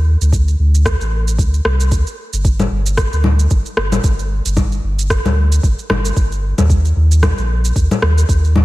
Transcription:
0.00 0.16 D#2 medium
0.21 0.55 D2 medium
0.21 shaker medium
0.33 kick loud
0.33 shaker medium
0.48 shaker soft
0.59 0.96 D2 loud
0.75 shaker medium
0.86 kick loud
0.86 cross-stick medium
0.86 shaker medium
1.01 1.40 A1 medium
1.01 shaker soft
1.28 shaker medium
1.38 1.60 D2 medium
1.38 kick loud
1.38 shaker medium
1.54 shaker soft
1.65 1.93 C2 medium
1.65 cross-stick medium
1.80 shaker medium
1.92 2.04 D2 medium
1.92 kick medium
1.92 shaker medium
2.07 shaker soft
2.33 2.67 G1 medium
2.33 shaker medium
2.45 kick loud
2.45 shaker medium
2.60 low conga medium
2.60 shaker soft
2.71 3.08 G1 loud
2.86 shaker medium
2.97 kick loud
2.97 cross-stick medium
2.97 shaker medium
3.13 3.47 D2 medium
3.13 shaker soft
3.24 low conga medium
3.39 shaker medium
3.50 3.63 G1 medium
3.50 kick loud
3.50 shaker medium
3.66 shaker soft
3.77 3.99 G1 medium
3.77 cross-stick medium
3.92 low conga medium
3.92 shaker medium
4.04 4.41 G1 medium
4.04 kick loud
4.04 shaker medium
4.19 shaker soft
4.46 4.80 G1 loud
4.46 shaker medium
4.57 kick loud
4.57 low conga medium
4.57 shaker medium
4.72 shaker soft
4.84 5.20 G1 loud
4.99 shaker medium
5.10 kick loud
5.10 cross-stick medium
5.10 shaker medium
5.25 5.59 D2 medium
5.25 low conga medium
5.25 shaker soft
5.52 shaker medium
5.63 5.75 G1 medium
5.63 kick loud
5.63 shaker medium
5.79 shaker soft
5.90 6.12 G1 medium
5.90 cross-stick medium
5.90 low conga medium
6.05 shaker medium
6.17 6.53 G1 medium
6.17 kick medium
6.17 shaker medium
6.32 shaker soft
6.58 6.92 D#2 medium
6.58 low conga medium
6.58 shaker medium
6.70 kick medium
6.70 shaker soft
6.85 shaker soft
6.96 7.33 D#2 loud
7.11 shaker medium
7.23 kick medium
7.23 cross-stick medium
7.23 low conga medium
7.23 shaker medium
7.38 7.72 A#1 medium
7.38 shaker soft
7.65 shaker medium
7.76 7.88 D#2 medium
7.76 kick medium
7.76 shaker soft
7.91 low conga medium
7.91 shaker soft
8.02 8.24 D#2 medium
8.02 cross-stick medium
8.18 shaker medium
8.29 8.65 D#2 loud
8.29 kick medium
8.29 shaker medium
8.45 shaker soft
8.56 low conga medium

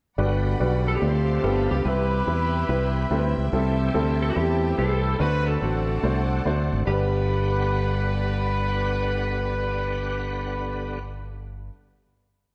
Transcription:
0.18 0.54 G1 medium
0.18 0.83 G2 medium
0.18 1.01 D3 medium
0.18 0.52 G3 medium
0.18 1.01 G3 medium
0.18 1.01 B3 medium
0.18 0.52 D4 medium
0.18 0.52 F#4 medium
0.18 1.01 F#4 medium
0.18 0.52 B4 medium
0.18 1.43 D5 medium
0.18 1.01 F#5 medium
0.18 1.01 B5 medium
0.60 0.96 B1 medium
0.60 0.94 G3 medium
0.60 0.94 D4 medium
0.60 0.94 F#4 medium
0.60 0.94 B4 medium
0.88 0.94 A4 medium
0.88 0.95 A4 medium
0.95 1.68 C4 medium
0.95 1.70 G4 medium
1.02 1.37 D2 medium
1.02 1.41 D3 medium
1.02 1.44 D3 medium
1.02 1.35 A3 medium
1.02 1.43 A3 soft
1.02 1.44 C4 medium
1.02 1.36 D4 soft
1.02 1.09 E4 soft
1.02 1.36 F4 medium
1.02 1.09 B4 medium
1.02 1.43 F5 medium
1.02 1.85 A5 medium
1.02 1.43 C6 medium
1.07 1.47 F4 medium
1.07 1.38 C5 medium
1.43 1.67 G1 medium
1.43 1.83 G2 medium
1.43 1.86 F3 medium
1.43 1.77 G3 medium
1.43 1.86 A3 medium
1.43 1.51 A#3 soft
1.43 1.77 B3 medium
1.43 1.77 F4 medium
1.43 1.86 G4 medium
1.43 1.77 A4 medium
1.43 1.85 F5 medium
1.43 3.51 G5 medium
1.43 3.51 B5 medium
1.49 1.88 B3 medium
1.71 1.83 C#2 medium
1.71 1.84 G4 medium
1.71 1.86 G4 medium
1.85 2.21 C2 medium
1.85 2.51 C3 medium
1.85 3.50 E3 medium
1.85 2.19 G3 medium
1.85 2.19 C4 medium
1.85 3.50 C4 medium
1.85 2.19 E4 medium
1.85 3.35 E4 medium
1.85 1.93 F#4 medium
1.85 3.34 G4 medium
1.85 3.34 B4 medium
1.85 3.38 B4 loud
1.85 2.19 B4 medium
1.85 3.50 B4 medium
1.85 5.17 E5 medium
1.92 3.52 G4 medium
2.27 2.63 E2 medium
2.27 2.61 G3 medium
2.27 2.61 C4 medium
2.27 2.61 E4 medium
2.27 2.61 B4 medium
2.69 3.04 C2 medium
2.69 3.03 G3 medium
2.69 3.03 C4 medium
2.69 3.03 E4 medium
2.69 3.03 B4 medium
2.96 3.10 B5 medium
3.11 3.34 D2 medium
3.11 3.45 G3 medium
3.11 3.45 C4 medium
3.11 3.45 E4 medium
3.11 3.18 A4 medium
3.11 3.36 G5 medium
3.16 3.47 B4 medium
3.38 3.50 C#2 medium
3.38 3.52 E5 medium
3.52 3.88 C2 medium
3.52 4.18 C3 medium
3.52 5.17 E3 medium
3.52 3.86 G3 medium
3.52 5.17 A3 medium
3.52 3.86 C4 medium
3.52 5.17 C4 medium
3.52 3.86 E4 medium
3.52 5.17 G4 medium
3.52 3.87 A4 medium
3.52 5.18 G5 medium
3.52 5.18 A5 medium
3.94 4.30 D2 medium
3.94 4.28 G3 medium
3.94 4.28 C4 medium
3.94 4.28 E4 medium
3.94 4.28 A4 medium
4.22 4.29 A4 medium
4.29 4.78 E4 medium
4.29 4.78 G4 medium
4.35 4.72 E2 medium
4.35 4.70 G3 medium
4.35 4.70 C4 medium
4.35 4.70 E4 medium
4.35 4.70 A4 medium
4.78 5.14 C2 medium
4.78 5.12 G3 medium
4.78 5.12 C4 medium
4.78 5.12 E4 medium
4.78 5.18 E4 medium
4.78 5.20 A4 medium
4.78 5.22 A4 medium
4.78 5.12 B4 medium
5.19 5.56 D2 medium
5.19 6.84 D3 medium
5.19 5.85 D3 medium
5.19 6.84 A3 medium
5.19 5.53 A3 medium
5.19 6.84 C4 medium
5.19 5.54 D4 medium
5.19 5.26 F4 soft
5.19 5.54 F#4 medium
5.19 5.46 F#4 medium
5.19 5.47 B4 loud
5.19 5.49 B4 medium
5.19 5.54 C5 medium
5.19 6.86 D5 medium
5.19 6.86 F#5 medium
5.19 6.86 A5 medium
5.24 6.87 F#4 medium
5.47 6.27 C4 medium
5.47 6.27 F#4 medium
5.47 6.31 A4 medium
5.47 6.28 A4 medium
5.61 5.98 A1 medium
5.61 5.95 A3 medium
5.61 5.96 D4 medium
5.61 5.96 F#4 medium
5.61 5.96 C5 medium
6.03 6.39 C2 medium
6.03 6.37 A3 medium
6.03 6.38 D4 medium
6.03 6.38 F#4 medium
6.03 6.38 C5 medium
6.45 6.69 D2 medium
6.45 6.79 A3 medium
6.45 6.80 D4 medium
6.45 6.79 F#4 medium
6.45 6.80 C5 medium
6.73 6.85 G#1 medium
6.86 11.69 G1 medium
6.86 11.69 G2 medium
6.86 10.99 D3 medium
6.86 11.68 G3 medium
6.86 10.99 G3 medium
6.86 10.99 B3 medium
6.86 11.69 D4 medium
6.86 10.99 G4 medium
6.86 10.99 B4 medium
6.86 11.70 B4 medium
6.86 10.99 D5 medium
6.86 10.99 F#5 medium
6.86 11.69 F#5 medium
6.86 10.99 F#5 medium

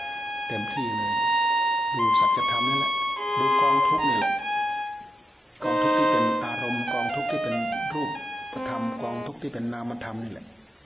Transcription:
0.00 0.75 G#5 medium
0.77 1.98 A#5 loud
1.98 2.38 C6 loud
2.38 3.17 C#6 loud
3.18 3.96 G#4 medium
3.18 3.98 C6 loud
4.00 4.20 A#5 medium
4.21 4.41 G5 medium
4.41 4.80 G#5 medium
5.62 6.41 D#4 medium
5.62 6.41 C5 medium
6.45 6.86 G#5 medium
6.87 7.08 G5 medium
7.09 7.30 F5 medium
7.29 7.50 D#5 medium
7.51 7.72 F5 medium
7.72 7.93 G5 medium
7.94 8.15 A#5 medium
8.14 8.59 G#5 medium
8.58 9.01 C4 medium
9.01 9.28 G#3 medium

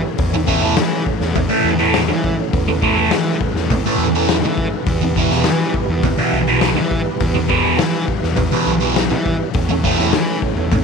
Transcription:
0.00 9.49 E3 medium
0.00 0.14 G3 medium
0.00 0.15 B3 medium
0.00 0.14 G4 medium
0.00 2.49 C#5 medium
0.16 0.78 E2 loud
0.16 4.81 A3 medium
0.16 4.82 C#4 medium
0.16 4.82 A4 medium
0.16 kick loud
0.16 open hi-hat medium
0.34 muted distorted electric guitar stroke soft
0.47 0.62 A2 medium
0.47 0.62 E3 medium
0.47 0.61 A3 medium
0.47 kick medium
0.63 0.76 A2 medium
0.63 0.76 E3 medium
0.63 0.76 A3 medium
0.77 1.02 E3 loud
0.77 muted distorted electric guitar stroke soft
0.77 snare loud
0.77 open hi-hat medium
1.06 kick medium
1.20 1.46 E2 medium
1.20 snare soft
1.35 muted distorted electric guitar stroke soft
1.35 kick loud
1.35 open hi-hat medium
1.49 1.70 A2 medium
1.49 1.69 E3 medium
1.49 1.69 A3 medium
1.64 2.11 E2 medium
1.79 1.99 A2 medium
1.79 1.98 E3 medium
1.79 1.98 A3 medium
1.94 snare loud
1.94 open hi-hat medium
2.08 2.34 E3 medium
2.08 muted distorted electric guitar stroke soft
2.24 kick medium
2.52 3.12 E2 loud
2.52 9.49 B4 medium
2.52 kick loud
2.52 open hi-hat medium
2.68 muted distorted electric guitar stroke medium
2.82 2.96 A2 medium
2.82 2.95 E3 loud
2.82 2.95 A3 loud
2.82 kick medium
2.96 3.11 A2 medium
2.96 3.11 E3 medium
2.96 3.11 A3 medium
3.11 3.36 E3 medium
3.11 muted distorted electric guitar stroke medium
3.11 snare loud
3.11 open hi-hat medium
3.41 kick medium
3.54 3.79 E2 medium
3.54 snare soft
3.70 muted distorted electric guitar stroke soft
3.70 kick loud
3.70 open hi-hat medium
3.86 4.05 A2 medium
3.86 4.05 E3 medium
3.86 4.04 A3 medium
3.98 4.43 E2 medium
4.15 4.34 A2 medium
4.15 4.33 E3 medium
4.15 4.33 A3 medium
4.29 snare loud
4.29 open hi-hat soft
4.41 4.67 E3 medium
4.41 muted distorted electric guitar stroke soft
4.58 kick medium
4.86 5.47 E2 medium
4.86 9.50 G3 medium
4.86 9.50 B3 medium
4.86 9.50 G4 medium
4.86 kick loud
4.86 open hi-hat medium
5.02 muted distorted electric guitar stroke soft
5.16 5.31 E2 medium
5.16 5.31 B2 medium
5.16 5.30 E3 loud
5.16 kick medium
5.31 5.45 E2 medium
5.31 5.46 B2 medium
5.31 5.46 E3 medium
5.31 snare soft
5.44 5.70 E3 loud
5.44 muted distorted electric guitar stroke soft
5.44 snare loud
5.44 open hi-hat medium
5.74 kick medium
5.88 6.13 E2 medium
6.03 muted distorted electric guitar stroke soft
6.03 kick loud
6.03 open hi-hat medium
6.18 6.37 E2 medium
6.18 6.37 B2 medium
6.18 6.37 E3 medium
6.32 6.77 B1 medium
6.47 6.67 E2 medium
6.47 6.67 B2 medium
6.47 6.66 E3 medium
6.61 snare loud
6.61 open hi-hat medium
6.75 7.00 E3 medium
6.75 muted distorted electric guitar stroke soft
6.91 kick medium
7.20 7.80 E2 loud
7.20 kick loud
7.20 open hi-hat medium
7.34 muted distorted electric guitar stroke soft
7.48 7.62 E2 medium
7.48 7.62 B2 medium
7.48 7.61 E3 loud
7.48 kick medium
7.62 7.76 E2 medium
7.62 7.77 B2 medium
7.62 7.77 E3 medium
7.77 8.03 E3 loud
7.77 muted distorted electric guitar stroke medium
7.77 snare loud
7.77 open hi-hat medium
8.08 kick medium
8.23 8.47 E2 medium
8.23 snare soft
8.36 muted distorted electric guitar stroke soft
8.36 kick loud
8.36 open hi-hat medium
8.52 8.71 E2 medium
8.52 8.71 B2 medium
8.52 8.71 E3 medium
8.66 9.12 B1 medium
8.80 9.00 E2 medium
8.80 9.00 B2 medium
8.80 9.00 E3 medium
8.96 snare loud
8.96 open hi-hat medium
9.10 9.35 E3 medium
9.10 muted distorted electric guitar stroke soft
9.26 kick medium
9.54 10.14 E2 loud
9.54 10.84 E3 medium
9.54 10.84 A3 medium
9.54 10.84 C#4 medium
9.54 10.84 A4 medium
9.54 10.84 C#5 medium
9.54 kick loud
9.54 open hi-hat medium
9.69 muted distorted electric guitar stroke medium
9.84 9.98 A2 loud
9.84 9.98 E3 loud
9.84 9.98 A3 loud
9.84 kick medium
9.99 10.12 A2 medium
9.99 10.12 E3 medium
9.99 10.13 A3 medium
9.99 snare soft
10.13 10.37 E3 loud
10.13 muted distorted electric guitar stroke soft
10.13 snare loud
10.13 open hi-hat medium
10.42 kick medium
10.56 10.81 E2 medium
10.72 muted distorted electric guitar stroke medium
10.72 kick loud
10.72 open hi-hat medium

